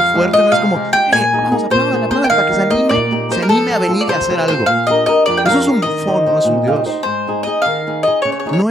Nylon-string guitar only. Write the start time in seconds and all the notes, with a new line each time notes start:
Already playing: F2
0.14 G#3 F4 G4
0.33 G#3 F4 G4
0.52 C3
0.74 G#3 F4 G4
0.93 G#3 F4 G4
1.12 A#2
1.33 A#3 D#4 G#4
1.51 A#3 D#4 G#4
1.70 A#2
1.92 A#3 D4 G#4
2.10 A#3 D4 G#4
2.30 D#3
2.51 A#3 D#4 G4
2.70 A#3 D#4 G4
2.90 A#2
3.11 A#3 D#4 G4
3.29 A#3 D#4 G4
3.49 F3
3.70 C4 F4 A4
3.89 C4 F4 A4
4.08 C3
4.30 C4 F4 A4
4.49 C4 F4 A4
4.67 A#2
4.89 D4 G4 A#4
5.08 D4 G4 A#4
5.27 F2
5.48 D4 G4 A#4
5.67 D4 G4 A#4
5.86 D#3
6.07 D#4 G4 C5
6.26 D#4 G4 C5
6.44 A#2
6.67 D#4 G4 C5 F5
6.76 D#5
6.86 D#4 G4 C5
7.05 G#2
7.27 C4 D#4 G#4
7.47 C4 D#4 G#4
7.66 D#3
7.87 C4 D#4 G#4
8.07 C4 D#4 G#4
8.25 C#3
8.46 C#4 D#4 G#4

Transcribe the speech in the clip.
fuerte, no es como, eh, vamos, apláudale, apláudale para que se anime, se anime a venir y a hacer algo. Eso es un bufón, no es un Dios. No